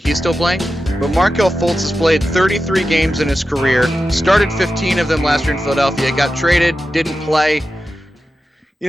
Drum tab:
HH |x-x-x-x-x-x-x-x-|x-x-x-x-x-x-x-x-|x-x-x-x-x-x-x-x-|x-x-x-x-x-x-----|
SD |----o--o----o---|----o--o----o---|----o--o----o---|----o--o----o-oo|
BD |o-----o-o-------|o-----o-o-----o-|o-----o-o-------|o-------o-o-----|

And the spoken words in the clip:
he's still playing. But Markelle Fultz has played 33 games in his career. Started 15 of them last year in Philadelphia. Got traded, didn't play. You